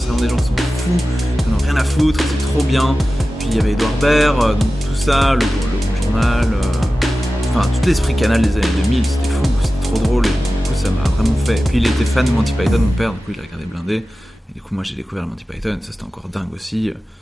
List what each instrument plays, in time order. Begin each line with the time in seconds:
Already playing: detuned saw bass B1
0.18 closed hi-hat
0.29 closed hi-hat
0.38 kick, closed hi-hat
0.59 snare, closed hi-hat, ride
0.79 closed hi-hat
0.99 closed hi-hat
1.19 closed hi-hat
1.39 detuned saw bass C#2, kick, closed hi-hat, ride
1.59 closed hi-hat
1.79 closed hi-hat
1.90 closed hi-hat
1.99 kick, closed hi-hat
2.20 snare, closed hi-hat, ride
2.31 snare
2.40 closed hi-hat
2.60 closed hi-hat
2.80 closed hi-hat
3.00 detuned saw bass F#1, kick, closed hi-hat, ride
3.20 kick, closed hi-hat
3.41 closed hi-hat
3.51 closed hi-hat
3.60 kick, closed hi-hat
3.81 snare, closed hi-hat, ride
4.01 closed hi-hat
4.21 closed hi-hat
4.41 closed hi-hat
4.61 kick, closed hi-hat, ride
4.81 closed hi-hat
5.01 closed hi-hat
5.12 closed hi-hat
5.22 kick, closed hi-hat
5.42 snare, closed hi-hat, ride
5.53 snare
5.62 closed hi-hat
5.82 closed hi-hat
6.02 closed hi-hat
6.22 detuned saw bass B1, kick, closed hi-hat, ride
6.42 kick, closed hi-hat
6.63 closed hi-hat
6.73 closed hi-hat
6.83 kick, closed hi-hat
7.03 snare, closed hi-hat, ride
7.23 closed hi-hat
7.43 closed hi-hat
7.63 closed hi-hat
7.83 detuned saw bass C#2, kick, closed hi-hat, ride
8.04 closed hi-hat
8.24 closed hi-hat
8.35 closed hi-hat
8.44 kick, closed hi-hat
8.64 snare, closed hi-hat, ride
8.75 snare
8.84 closed hi-hat
9.04 closed hi-hat
9.24 closed hi-hat
9.44 detuned saw bass F#1, kick, closed hi-hat, ride
9.64 kick, closed hi-hat
9.85 closed hi-hat
9.96 closed hi-hat
10.05 kick, closed hi-hat
10.25 snare, closed hi-hat, ride
10.45 closed hi-hat
10.65 closed hi-hat
10.85 closed hi-hat
11.05 detuned saw bass C#2, kick, closed hi-hat, ride
11.26 closed hi-hat
11.46 closed hi-hat
11.57 closed hi-hat
11.66 kick, closed hi-hat
11.86 snare, closed hi-hat, ride
11.97 snare
12.06 closed hi-hat
12.26 closed hi-hat
12.46 closed hi-hat
12.66 detuned saw bass F#1, kick, floor tom, open hi-hat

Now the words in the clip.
C'est vraiment des gens qui sont fous, qui en ont rien à foutre et c'est trop bien. Puis il y avait Edouard Baird, euh, donc tout ça, le, le grand journal. euh, Enfin, tout l'esprit canal des années 2000, c'était fou, c'était trop drôle, et donc, du coup, ça m'a vraiment fait. Puis, il était fan de Monty Python, mon père, du coup, il a regardé blindé. Et du coup, moi, j'ai découvert le Monty Python, ça, c'était encore dingue aussi.